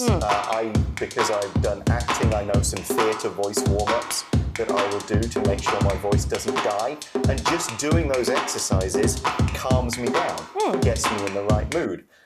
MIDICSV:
0, 0, Header, 1, 2, 480
1, 0, Start_track
1, 0, Tempo, 447761
1, 804, Time_signature, 4, 2, 24, 8
1, 12706, End_track
2, 0, Start_track
2, 0, Title_t, "Drums"
2, 83, Note_on_c, 9, 36, 108
2, 84, Note_on_c, 9, 42, 102
2, 190, Note_off_c, 9, 36, 0
2, 191, Note_off_c, 9, 42, 0
2, 229, Note_on_c, 9, 42, 62
2, 324, Note_on_c, 9, 39, 120
2, 336, Note_off_c, 9, 42, 0
2, 431, Note_off_c, 9, 39, 0
2, 468, Note_on_c, 9, 42, 47
2, 563, Note_off_c, 9, 42, 0
2, 563, Note_on_c, 9, 26, 64
2, 563, Note_on_c, 9, 42, 89
2, 670, Note_off_c, 9, 26, 0
2, 670, Note_off_c, 9, 42, 0
2, 803, Note_on_c, 9, 42, 61
2, 804, Note_on_c, 9, 36, 127
2, 910, Note_off_c, 9, 42, 0
2, 911, Note_off_c, 9, 36, 0
2, 1043, Note_on_c, 9, 26, 65
2, 1043, Note_on_c, 9, 42, 99
2, 1150, Note_off_c, 9, 26, 0
2, 1150, Note_off_c, 9, 42, 0
2, 1188, Note_on_c, 9, 42, 67
2, 1282, Note_on_c, 9, 39, 126
2, 1295, Note_off_c, 9, 42, 0
2, 1390, Note_off_c, 9, 39, 0
2, 1427, Note_on_c, 9, 42, 35
2, 1522, Note_off_c, 9, 42, 0
2, 1522, Note_on_c, 9, 42, 86
2, 1630, Note_off_c, 9, 42, 0
2, 1669, Note_on_c, 9, 36, 63
2, 1762, Note_on_c, 9, 42, 63
2, 1776, Note_off_c, 9, 36, 0
2, 1870, Note_off_c, 9, 42, 0
2, 2003, Note_on_c, 9, 36, 107
2, 2003, Note_on_c, 9, 42, 102
2, 2110, Note_off_c, 9, 42, 0
2, 2111, Note_off_c, 9, 36, 0
2, 2148, Note_on_c, 9, 42, 60
2, 2243, Note_on_c, 9, 39, 118
2, 2255, Note_off_c, 9, 42, 0
2, 2350, Note_off_c, 9, 39, 0
2, 2388, Note_on_c, 9, 42, 50
2, 2389, Note_on_c, 9, 36, 113
2, 2484, Note_off_c, 9, 42, 0
2, 2484, Note_on_c, 9, 26, 65
2, 2484, Note_on_c, 9, 42, 86
2, 2496, Note_off_c, 9, 36, 0
2, 2591, Note_off_c, 9, 26, 0
2, 2591, Note_off_c, 9, 42, 0
2, 2724, Note_on_c, 9, 36, 121
2, 2724, Note_on_c, 9, 42, 67
2, 2831, Note_off_c, 9, 36, 0
2, 2831, Note_off_c, 9, 42, 0
2, 2964, Note_on_c, 9, 26, 61
2, 2964, Note_on_c, 9, 42, 102
2, 3071, Note_off_c, 9, 26, 0
2, 3071, Note_off_c, 9, 42, 0
2, 3109, Note_on_c, 9, 42, 67
2, 3109, Note_on_c, 9, 60, 87
2, 3203, Note_on_c, 9, 39, 116
2, 3217, Note_off_c, 9, 42, 0
2, 3217, Note_off_c, 9, 60, 0
2, 3310, Note_off_c, 9, 39, 0
2, 3348, Note_on_c, 9, 42, 36
2, 3443, Note_off_c, 9, 42, 0
2, 3443, Note_on_c, 9, 42, 86
2, 3551, Note_off_c, 9, 42, 0
2, 3683, Note_on_c, 9, 42, 64
2, 3790, Note_off_c, 9, 42, 0
2, 3827, Note_on_c, 9, 60, 83
2, 3922, Note_on_c, 9, 42, 101
2, 3924, Note_on_c, 9, 36, 97
2, 3934, Note_off_c, 9, 60, 0
2, 4029, Note_off_c, 9, 42, 0
2, 4031, Note_off_c, 9, 36, 0
2, 4068, Note_on_c, 9, 42, 63
2, 4162, Note_on_c, 9, 39, 110
2, 4175, Note_off_c, 9, 42, 0
2, 4269, Note_off_c, 9, 39, 0
2, 4307, Note_on_c, 9, 42, 50
2, 4401, Note_off_c, 9, 42, 0
2, 4401, Note_on_c, 9, 26, 64
2, 4401, Note_on_c, 9, 42, 81
2, 4508, Note_off_c, 9, 26, 0
2, 4508, Note_off_c, 9, 42, 0
2, 4642, Note_on_c, 9, 42, 64
2, 4643, Note_on_c, 9, 36, 117
2, 4749, Note_off_c, 9, 42, 0
2, 4751, Note_off_c, 9, 36, 0
2, 4883, Note_on_c, 9, 26, 64
2, 4883, Note_on_c, 9, 42, 109
2, 4990, Note_off_c, 9, 26, 0
2, 4990, Note_off_c, 9, 42, 0
2, 5028, Note_on_c, 9, 42, 70
2, 5028, Note_on_c, 9, 60, 84
2, 5122, Note_on_c, 9, 39, 116
2, 5136, Note_off_c, 9, 42, 0
2, 5136, Note_off_c, 9, 60, 0
2, 5229, Note_off_c, 9, 39, 0
2, 5268, Note_on_c, 9, 42, 39
2, 5363, Note_off_c, 9, 42, 0
2, 5363, Note_on_c, 9, 42, 88
2, 5470, Note_off_c, 9, 42, 0
2, 5508, Note_on_c, 9, 36, 57
2, 5603, Note_on_c, 9, 42, 66
2, 5615, Note_off_c, 9, 36, 0
2, 5710, Note_off_c, 9, 42, 0
2, 5747, Note_on_c, 9, 60, 76
2, 5843, Note_off_c, 9, 60, 0
2, 5843, Note_on_c, 9, 36, 99
2, 5843, Note_on_c, 9, 42, 104
2, 5843, Note_on_c, 9, 60, 78
2, 5950, Note_off_c, 9, 36, 0
2, 5950, Note_off_c, 9, 42, 0
2, 5950, Note_off_c, 9, 60, 0
2, 5988, Note_on_c, 9, 42, 65
2, 6082, Note_on_c, 9, 39, 108
2, 6095, Note_off_c, 9, 42, 0
2, 6190, Note_off_c, 9, 39, 0
2, 6227, Note_on_c, 9, 42, 52
2, 6228, Note_on_c, 9, 36, 99
2, 6323, Note_off_c, 9, 42, 0
2, 6323, Note_on_c, 9, 26, 61
2, 6323, Note_on_c, 9, 42, 89
2, 6335, Note_off_c, 9, 36, 0
2, 6430, Note_off_c, 9, 26, 0
2, 6430, Note_off_c, 9, 42, 0
2, 6562, Note_on_c, 9, 42, 64
2, 6563, Note_on_c, 9, 36, 109
2, 6670, Note_off_c, 9, 36, 0
2, 6670, Note_off_c, 9, 42, 0
2, 6802, Note_on_c, 9, 26, 64
2, 6802, Note_on_c, 9, 42, 106
2, 6910, Note_off_c, 9, 26, 0
2, 6910, Note_off_c, 9, 42, 0
2, 6947, Note_on_c, 9, 42, 72
2, 6947, Note_on_c, 9, 60, 78
2, 7042, Note_on_c, 9, 39, 107
2, 7054, Note_off_c, 9, 42, 0
2, 7054, Note_off_c, 9, 60, 0
2, 7149, Note_off_c, 9, 39, 0
2, 7188, Note_on_c, 9, 42, 39
2, 7283, Note_off_c, 9, 42, 0
2, 7283, Note_on_c, 9, 42, 90
2, 7390, Note_off_c, 9, 42, 0
2, 7523, Note_on_c, 9, 42, 68
2, 7630, Note_off_c, 9, 42, 0
2, 7668, Note_on_c, 9, 60, 77
2, 7763, Note_on_c, 9, 36, 99
2, 7763, Note_on_c, 9, 42, 104
2, 7775, Note_off_c, 9, 60, 0
2, 7870, Note_off_c, 9, 36, 0
2, 7871, Note_off_c, 9, 42, 0
2, 7909, Note_on_c, 9, 42, 70
2, 8004, Note_on_c, 9, 39, 111
2, 8016, Note_off_c, 9, 42, 0
2, 8111, Note_off_c, 9, 39, 0
2, 8149, Note_on_c, 9, 42, 55
2, 8243, Note_off_c, 9, 42, 0
2, 8243, Note_on_c, 9, 26, 64
2, 8243, Note_on_c, 9, 42, 93
2, 8351, Note_off_c, 9, 26, 0
2, 8351, Note_off_c, 9, 42, 0
2, 8483, Note_on_c, 9, 36, 113
2, 8483, Note_on_c, 9, 42, 67
2, 8590, Note_off_c, 9, 42, 0
2, 8591, Note_off_c, 9, 36, 0
2, 8724, Note_on_c, 9, 26, 69
2, 8724, Note_on_c, 9, 42, 113
2, 8831, Note_off_c, 9, 26, 0
2, 8831, Note_off_c, 9, 42, 0
2, 8868, Note_on_c, 9, 42, 70
2, 8868, Note_on_c, 9, 60, 77
2, 8964, Note_on_c, 9, 39, 113
2, 8976, Note_off_c, 9, 42, 0
2, 8976, Note_off_c, 9, 60, 0
2, 9071, Note_off_c, 9, 39, 0
2, 9110, Note_on_c, 9, 42, 37
2, 9204, Note_off_c, 9, 42, 0
2, 9204, Note_on_c, 9, 42, 92
2, 9311, Note_off_c, 9, 42, 0
2, 9349, Note_on_c, 9, 36, 61
2, 9444, Note_on_c, 9, 42, 65
2, 9456, Note_off_c, 9, 36, 0
2, 9551, Note_off_c, 9, 42, 0
2, 9589, Note_on_c, 9, 60, 74
2, 9684, Note_off_c, 9, 60, 0
2, 9684, Note_on_c, 9, 36, 92
2, 9684, Note_on_c, 9, 42, 113
2, 9684, Note_on_c, 9, 60, 76
2, 9791, Note_off_c, 9, 36, 0
2, 9791, Note_off_c, 9, 42, 0
2, 9791, Note_off_c, 9, 60, 0
2, 9829, Note_on_c, 9, 42, 65
2, 9923, Note_on_c, 9, 39, 110
2, 9936, Note_off_c, 9, 42, 0
2, 10030, Note_off_c, 9, 39, 0
2, 10069, Note_on_c, 9, 36, 103
2, 10069, Note_on_c, 9, 42, 55
2, 10164, Note_off_c, 9, 42, 0
2, 10164, Note_on_c, 9, 26, 67
2, 10164, Note_on_c, 9, 42, 97
2, 10176, Note_off_c, 9, 36, 0
2, 10271, Note_off_c, 9, 26, 0
2, 10271, Note_off_c, 9, 42, 0
2, 10404, Note_on_c, 9, 36, 120
2, 10404, Note_on_c, 9, 42, 66
2, 10511, Note_off_c, 9, 42, 0
2, 10512, Note_off_c, 9, 36, 0
2, 10644, Note_on_c, 9, 26, 70
2, 10644, Note_on_c, 9, 42, 106
2, 10752, Note_off_c, 9, 26, 0
2, 10752, Note_off_c, 9, 42, 0
2, 10789, Note_on_c, 9, 42, 68
2, 10789, Note_on_c, 9, 60, 79
2, 10884, Note_on_c, 9, 39, 115
2, 10897, Note_off_c, 9, 42, 0
2, 10897, Note_off_c, 9, 60, 0
2, 10991, Note_off_c, 9, 39, 0
2, 11029, Note_on_c, 9, 42, 36
2, 11124, Note_off_c, 9, 42, 0
2, 11124, Note_on_c, 9, 42, 93
2, 11232, Note_off_c, 9, 42, 0
2, 11364, Note_on_c, 9, 42, 65
2, 11471, Note_off_c, 9, 42, 0
2, 11509, Note_on_c, 9, 60, 75
2, 11604, Note_on_c, 9, 36, 104
2, 11604, Note_on_c, 9, 42, 109
2, 11616, Note_off_c, 9, 60, 0
2, 11711, Note_off_c, 9, 36, 0
2, 11711, Note_off_c, 9, 42, 0
2, 11749, Note_on_c, 9, 42, 67
2, 11843, Note_on_c, 9, 39, 121
2, 11856, Note_off_c, 9, 42, 0
2, 11951, Note_off_c, 9, 39, 0
2, 11989, Note_on_c, 9, 42, 51
2, 12084, Note_off_c, 9, 42, 0
2, 12084, Note_on_c, 9, 26, 65
2, 12084, Note_on_c, 9, 42, 93
2, 12191, Note_off_c, 9, 26, 0
2, 12191, Note_off_c, 9, 42, 0
2, 12323, Note_on_c, 9, 36, 123
2, 12323, Note_on_c, 9, 42, 61
2, 12430, Note_off_c, 9, 36, 0
2, 12430, Note_off_c, 9, 42, 0
2, 12562, Note_on_c, 9, 26, 71
2, 12562, Note_on_c, 9, 42, 109
2, 12669, Note_off_c, 9, 26, 0
2, 12669, Note_off_c, 9, 42, 0
2, 12706, End_track
0, 0, End_of_file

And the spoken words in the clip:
Mm. Uh, I because I've done acting, I know some theatre voice warm ups that I will do to make sure my voice doesn't die. And just doing those exercises calms me down, mm. gets me in the right mood.